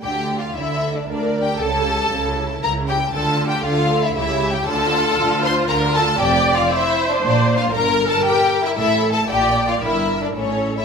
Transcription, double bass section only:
\new Staff \with { instrumentName = "Double bass section" } { \clef bass \time 3/4 \key d \minor \tempo 4 = 116 d,4 d,4 d,4 | cis,4 cis,4 cis,4 | d,4 d,4 cis,4 | d,4 d,4 d,4 |
f,,4 r4 bes,,4 | g,,4 r4 a,,4 | bes,,4 g,,4 a,,4 | }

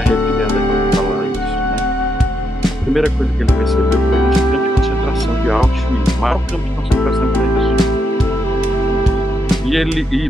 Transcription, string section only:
\new Staff \with { instrumentName = "String section" } { \time 4/4 \key c \lydian \tempo 4 = 70 << { <a c' fis''>1 | <g e'>1 | <e a e'>1 | } \\ { d1 | c'1~ | c'1 | } >> }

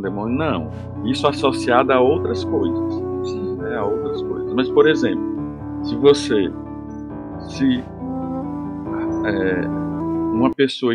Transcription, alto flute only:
\new Staff \with { instrumentName = "Alto flute" } { \time 4/4 \key b \minor \tempo 4 = 69 r4 d'8 e'8 \tuplet 3/2 { fis'4 e'8~ e'8 fis'4 } | \tuplet 3/2 { a'4 fis'8~ fis'8 e'4 } d'2 | r4 c'8 d'8 \tuplet 3/2 { e'4 d'8~ d'8 e'4 } | }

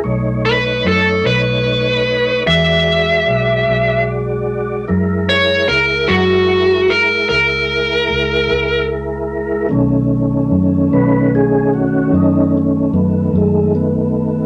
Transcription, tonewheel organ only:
<<
  \new Staff \with { instrumentName = "Tonewheel organ" } { \time 12/8 \key b \mixolydian \tempo 4. = 50 <a dis' cis''>2. <gis fis' d''>2. | <gis e' ais'>1. | r4. b'8 gis'8 fis'8 dis'8 cis'8 b8 gis8 b4 | }
  \new Staff \with { instrumentName = "Tonewheel organ" } { \time 12/8 \key b \mixolydian r1. | r1. | <dis a cis'>1. | }
>>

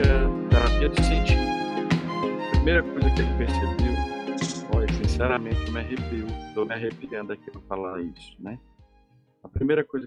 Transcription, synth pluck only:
\new Staff \with { instrumentName = "Synth pluck" } { \time 4/4 \key f \minor \tempo 4 = 96 <c' ees' f' aes'>8. <c' ees' f' aes'>16 r8 <c' ees' f' aes'>16 r16 <c' ees' f' aes'>8. <c' ees' f' aes'>16 r8 <c' ees' f' aes'>16 r16 | <c' des' f' aes'>8. <c' des' f' aes'>16 r8 <c' des' f' aes'>16 r16 <c' des' f' aes'>8. <c' des' f' aes'>8. <c' des' f' aes'>8 | <bes ees' g' bes'>8. <bes ees' g' bes'>16 r8 <bes ees' g' bes'>16 r16 <bes ees' g' bes'>8. <bes ees' g' bes'>8. <bes ees' g' bes'>8 | <c' ees' aes' bes'>8. <c' ees' aes' bes'>16 r8 <c' ees' aes' bes'>16 r16 <c' ees' aes' bes'>8. <c' ees' aes' bes'>16 r4 | }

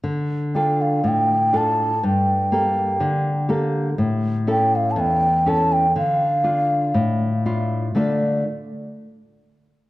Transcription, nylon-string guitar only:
\new Staff \with { instrumentName = "Nylon-string guitar" } { \time 2/4 \key d \minor \tempo 4 = 61 d8 <d' f' a'>8 a,8 <d' f' a'>8 | g,8 <bes g' a'>8 d8 <bes g' a'>8 | a,8 <cis' e' a'>8 e,8 <cis' e' a'>8 | d8 <d' f'>8 a,8 <d' e' f'>8 |
<d a d' f' a'>8 r4. | }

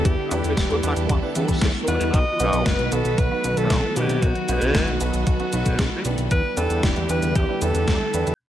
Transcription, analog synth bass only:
\new Staff \with { instrumentName = "Analog synth bass" } { \clef bass \time 4/4 \key e \minor \tempo 4 = 115 e,16 r16 e,16 e,16 e,,16 e,16 e,16 e,16 e,16 r16 e,16 e,16 e,16 r16 e,16 e,16 | b,,16 r16 b,,16 b,,16 fis,,16 b,,16 b,,16 b,,16 b,,16 r16 b,,16 b,,16 b,,16 r16 b,,16 b,,16 | b,,16 r16 b,,16 b,,16 fis,,16 b,,16 b,,16 b,,16 b,,16 r16 b,,16 b,,16 b,,16 r16 b,,16 b,,16 | e,16 r16 e,16 e,16 e,,16 e,16 e,16 e,16 e,16 r16 e,16 e,16 e,16 r16 e,16 e,16 | }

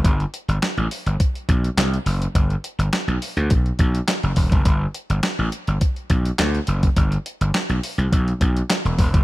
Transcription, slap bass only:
\new Staff \with { instrumentName = "Slap bass" } { \clef bass \time 4/4 \key g \major \tempo 4 = 104 g,,8 r16 g,,16 r16 a,,16 r16 g,,16 r8 b,,8 c,8 fis,,8 | g,,8 r16 g,,16 r16 b,,16 r16 d,16 b,,8 b,,8 r16 fis,,16 e,,16 fis,,16 | g,,8 r16 g,,16 r16 a,,16 r16 g,,16 r8 b,,8 d,8 fis,,8 | g,,8 r16 g,,16 r16 b,,16 r16 c,16 b,,8 b,,8 r16 e,,16 e,,16 fis,,16 | }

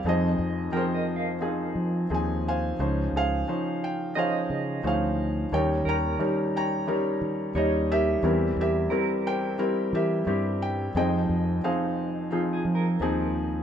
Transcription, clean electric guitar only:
\new Staff \with { instrumentName = "Clean electric guitar" } { \time 4/4 \key f \minor \tempo 4 = 88 <c'' g''>4 bes'16 ees''16 f''2~ f''8~ | f''8 r4. ees''2~ | ees''8 bes'2~ bes'8 des''4~ | des''8 r8 bes'2. |
r2 f'16 aes'16 bes'4. | }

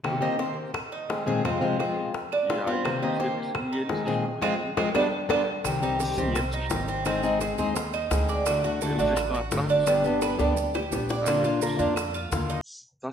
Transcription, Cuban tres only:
\new Staff \with { instrumentName = "Cuban tres" } { \time 4/4 \key c \minor \tempo 4 = 171 r8 ees'8 c''8 r4 ees'4 aes'8 | c'4 aes'8 r4 d'8 f'8 c'8~ | c'8 ees'8 c''8 r4 ees'4 aes'8 | r8 <aes c' f'>8 r8 <aes c' f'>8 <d' f' g'>8 r8 <d' f' g'>8 r8 |
r8 ees'8 g'8 c'4 ees'4 c'8 | c'4 aes'8 c''4 ees'4 d''8~ | d''8 fis'8 a'8 d'4 fis'4 d'8 | d'4 b'8 d''4 g'4 d''8~ |
d''8 f'8 bes'8 d'4 f'4 ees'8 | }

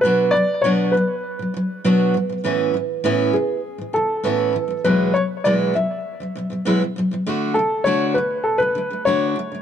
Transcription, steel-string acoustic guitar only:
\new Staff \with { instrumentName = "Steel-string acoustic guitar" } { \clef bass \time 4/4 \key a \major \tempo 4 = 100 <b, fis b d' fis'>8 <b, fis>8 <b, fis b d' fis'>8 <b, fis>8 r16 <b, fis>16 <b, fis>8 <b, fis b d' fis'>8 b,16 <b, fis>16 | <a, e b cis' e'>8 <a, e>8 <a, e b cis' e'>8 <a, e>8 r16 <a, e>16 <a, e>8 <a, e b cis' e'>8 <a, e>16 <a, e>16 | <e, b, fis gis b e'>8 <e, b, fis>8 <e, b, fis gis b e'>8 <e, b, fis>8 r16 <e, b, fis>16 <e, b, fis>16 <e, b, fis>16 <e, b, fis gis b e'>16 <e, b,>16 <e, b, fis>16 <e, b, fis>16 | <d a d' fis'>8 <d a>8 <d a d' fis'>8 <d a>8 r16 <d a>16 <d a>16 <d a>16 <d a d' fis'>8 <d a>16 <d a>16 | }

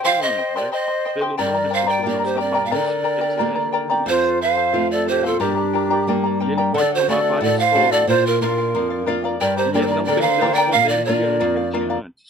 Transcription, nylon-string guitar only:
\new Staff \with { instrumentName = "Nylon-string guitar" } { \time 2/4 \key g \minor \tempo 4 = 90 r2 | g,4 <bes d' g'>4 | d4 <bes d' g'>4 | f,4 <a c' f'>4 |
g,4 <g bes d'>4 | d8 <a d' fis'>8 a,8 <a d' fis'>8 | bes,8 <bes d' f'>8 f,8 <bes d' f'>8 | g,8 <bes d' g'>8 d8 <bes d' g'>8 |
bes,8 <bes d' f'>8 f,8 <bes d' f'>8 | }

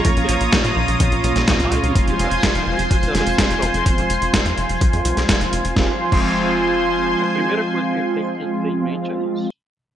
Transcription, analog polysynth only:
\new Staff \with { instrumentName = "Analog polysynth" } { \time 4/4 \key f \minor \tempo 4 = 126 <bes, f bes des' f'>2~ <bes, f bes des' f'>8 <bes, f bes des' f'>4. | <f aes c'>2~ <f aes c'>8 <f aes c' f'>4. | <f aes c' f'>2~ <f aes c' f'>8 <f aes c' f'>4. | <f aes c' f'>16 r8 <f aes c' f'>2.~ <f aes c' f'>16~ |
<f aes c' f'>1 | }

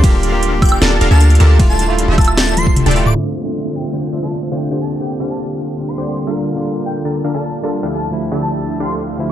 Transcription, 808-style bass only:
\new Staff \with { instrumentName = "808-style bass" } { \clef bass \time 4/4 \key d \minor \tempo 4 = 154 d,,2 d,,8 d,,16 d,8. d,8 | d,,4~ d,,16 d,,2 d,,8. | r1 | r1 |
r1 | r1 | }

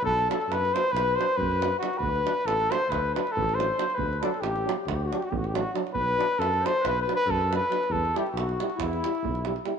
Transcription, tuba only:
\new Staff \with { instrumentName = "Tuba" } { \clef bass \time 9/8 \key b \phrygian \tempo 4. = 92 b,,4 fis,4 b,,4 fis,4. | d,4 a,,4 d,4 a,,4. | d,4 a,,4 d,4 a,,4. | b,,4 fis,4 b,,4 fis,4. |
e,4 b,,4 e,4 b,,4. | }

